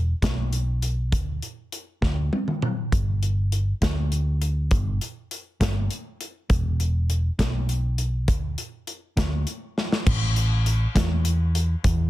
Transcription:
Already playing: picked electric bass E1
0.22 picked electric bass B1, kick, snare, closed hi-hat
0.53 closed hi-hat
0.82 closed hi-hat
1.12 picked electric bass D2, kick, closed hi-hat
1.42 closed hi-hat
1.72 closed hi-hat
2.02 picked electric bass D2, kick, snare
2.33 high tom
2.48 mid tom
2.62 mid tom
2.92 picked electric bass G1, kick, closed hi-hat
3.23 closed hi-hat
3.52 closed hi-hat
3.82 picked electric bass D2, kick, snare, closed hi-hat
4.12 closed hi-hat
4.42 closed hi-hat
4.71 picked electric bass G1, kick, closed hi-hat
5.01 closed hi-hat
5.31 closed hi-hat
5.60 picked electric bass G1, kick, snare, closed hi-hat
5.91 closed hi-hat
6.21 closed hi-hat
6.49 picked electric bass E1, kick, closed hi-hat
6.80 closed hi-hat
7.10 closed hi-hat
7.39 picked electric bass B1, kick, snare, closed hi-hat
7.69 closed hi-hat
7.98 closed hi-hat
8.28 picked electric bass D2, kick, closed hi-hat
8.58 closed hi-hat
8.87 closed hi-hat
9.17 picked electric bass D2, kick, snare, closed hi-hat
9.47 closed hi-hat
9.78 snare
9.92 snare
10.06 picked electric bass A1, kick, crash
10.36 closed hi-hat
10.66 closed hi-hat
10.95 picked electric bass E2, kick, snare, closed hi-hat
11.25 closed hi-hat
11.55 closed hi-hat
11.84 picked electric bass E2, kick, closed hi-hat

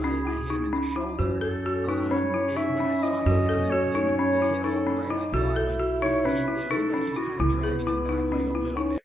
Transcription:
Already playing: upright bass C#2, french horn F#4
0.04 marimba C#4, clarinet G#4
0.27 marimba E4
0.50 marimba D#4
0.73 marimba C#4
0.95 french horn E4, marimba E4
1.11 french horn D#4
1.18 upright bass F#2, french horn C#4, marimba F#4
1.41 marimba A4, clarinet A4
1.66 marimba F#4
1.87 marimba D#4, clarinet B4
2.11 marimba C#4, clarinet C#5
2.34 marimba E4
2.57 marimba D#4, clarinet E5
2.80 marimba C#4
3.02 marimba E4, clarinet D#5
3.26 upright bass F#2, marimba F#4
3.49 marimba A4
3.70 marimba F#4, clarinet C#5
3.95 marimba D#4
4.17 marimba C#4, clarinet C#5
4.42 marimba E4
4.64 marimba D#4, clarinet A4
4.87 marimba C#4
5.10 french horn D#4, marimba E4
5.32 upright bass B1, french horn E4, marimba F#4, clarinet A4
5.56 marimba A4
5.80 marimba F#4
6.02 marimba D#4, clarinet C#5
6.25 marimba C#4, clarinet B4
6.48 marimba E4
6.71 marimba D#4, clarinet A4
6.94 marimba C#4
7.16 marimba E4, clarinet F#4
7.39 upright bass C#2, french horn B3, clarinet E4, marimba E4
7.63 marimba G#4
7.87 marimba E4
8.09 marimba D#4
8.32 marimba C#4
8.55 marimba E4
8.77 french horn C#4, marimba D#4

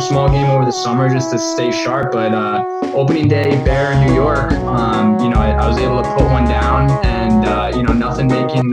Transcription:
Already playing: trombone F#4
0.12 tonewheel organ E2 B2, clean electric guitar E4 G#4 C#5, closed hi-hat
0.28 trombone G#4, kick, crash
0.74 trombone F#4
1.16 trombone E4
2.00 trombone F#4
2.82 snare
3.09 snare
3.23 trombone D#3, mid tom
3.51 snare
3.66 trombone C#3, kick, crash
3.93 upright bass C#2, tonewheel organ C#3, closed hi-hat
4.07 upright bass A1, tonewheel organ E3 B3 C#4, trombone E3, clean electric guitar E4 B4 C#5, closed hi-hat
4.35 tonewheel organ C#3, clean electric guitar E4 B4 C#5, closed hi-hat
4.50 upright bass B1, trombone F#3, kick, snare, closed hi-hat
4.77 tonewheel organ C#3, closed hi-hat
4.92 tonewheel organ E3 B3 C#4, clean electric guitar E4 B4 C#5, closed hi-hat
5.19 tonewheel organ C#3, clean electric guitar E4 B4 C#5, closed hi-hat
5.35 upright bass C#2, trombone G#3, kick, closed hi-hat
5.62 tonewheel organ C#3, closed hi-hat
5.76 upright bass B1, tonewheel organ E3 B3 C#4, trombone G#3, clean electric guitar E4 B4 C#5, closed hi-hat
6.03 tonewheel organ C#3, clean electric guitar E4 B4 C#5, closed hi-hat
6.18 upright bass C#2, kick, snare, closed hi-hat
6.46 tonewheel organ C#3, closed hi-hat
6.61 tonewheel organ E3 B3 C#4, clean electric guitar E4 B4 C#5, closed hi-hat
6.88 tonewheel organ C#3, clean electric guitar E4 B4 C#5, closed hi-hat
7.04 upright bass B1, trombone F#3, kick, closed hi-hat
7.30 tonewheel organ B2 F#3, closed hi-hat
7.45 tonewheel organ A3 B3 D#4, clean electric guitar F#4 A4 D#5, closed hi-hat
7.72 tonewheel organ B2 F#3, clean electric guitar F#4 A4 D#5, closed hi-hat
7.88 upright bass A1, trombone D#3, kick, snare, closed hi-hat
8.15 tonewheel organ B2 F#3, closed hi-hat
8.29 tonewheel organ A3 B3 D#4, clean electric guitar F#4 A4 D#5, closed hi-hat
8.57 tonewheel organ B2 F#3, clean electric guitar F#4 A4 D#5, closed hi-hat

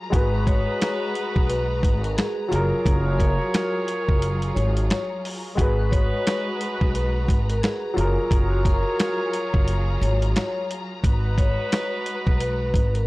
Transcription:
Already playing: string section F4 A#5
0.10 upright bass G#1, upright piano G#3 F#4, string section G#3 F#4 B4, saxophone section D#4 F#4 B4, kick, closed hi-hat
0.14 upright piano G#4 B4
0.34 vibraphone B4
0.47 vibraphone C#5, kick, closed hi-hat
0.82 snare, closed hi-hat
1.15 closed hi-hat
1.36 upright bass B1, kick
1.49 vibraphone B4, closed hi-hat
1.83 upright bass G#1, kick, closed hi-hat
2.03 vibraphone A#4, closed hi-hat
2.17 vibraphone G#4, snare, closed hi-hat
2.48 upright bass F#1, upright piano F#3 F4, string section F#3 F4 G#4, saxophone section G#4 A#4 C#5
2.53 upright piano G#4 A#4, closed hi-hat
2.86 upright bass F#1, kick, closed hi-hat
3.06 vibraphone F#4
3.19 vibraphone A#4, kick, closed hi-hat
3.54 snare, closed hi-hat
3.88 closed hi-hat
4.09 upright bass F#1, kick
4.22 closed hi-hat
4.42 closed hi-hat
4.55 upright bass G#1, vibraphone C#5, closed hi-hat
4.77 closed hi-hat
4.90 vibraphone C#5, snare, closed hi-hat
5.25 open hi-hat
5.55 upright bass G#1, upright piano G#3 F#4, string section G#3 F#4 B4 A#5, saxophone section D#4 F#4 B4, kick, closed hi-hat
5.59 upright piano G#4 B4
5.79 vibraphone B4
5.91 vibraphone C#5, kick, closed hi-hat
6.27 snare, closed hi-hat
6.61 closed hi-hat
6.81 upright bass B1, kick
6.95 vibraphone B4, closed hi-hat
7.28 upright bass G#1, kick, closed hi-hat
7.50 vibraphone A#4, closed hi-hat
7.62 vibraphone G#4, snare, closed hi-hat
7.94 upright bass F#1, upright piano F#3 F4, string section F#3 F4 G#4, saxophone section G#4 A#4 C#5
7.98 upright piano G#4 A#4, closed hi-hat
8.31 upright bass F#1, kick, closed hi-hat
8.51 vibraphone F#4
8.65 vibraphone A#4, kick, closed hi-hat
9.00 snare, closed hi-hat
9.33 closed hi-hat
9.54 upright bass F#1, kick
9.68 closed hi-hat
10.01 upright bass G#1, vibraphone C#5, closed hi-hat
10.22 closed hi-hat
10.35 vibraphone C#5, snare, closed hi-hat
10.71 closed hi-hat
11.04 upright bass G#1, string section G#3 F#4 B4, saxophone section D#4 F#4 B4, kick, closed hi-hat
11.25 vibraphone B4
11.38 vibraphone C#5, kick, closed hi-hat
11.72 snare, closed hi-hat
12.06 closed hi-hat
12.27 upright bass B1, kick
12.40 vibraphone B4, closed hi-hat
12.74 upright bass G#1, kick, closed hi-hat
12.94 vibraphone A#4, closed hi-hat

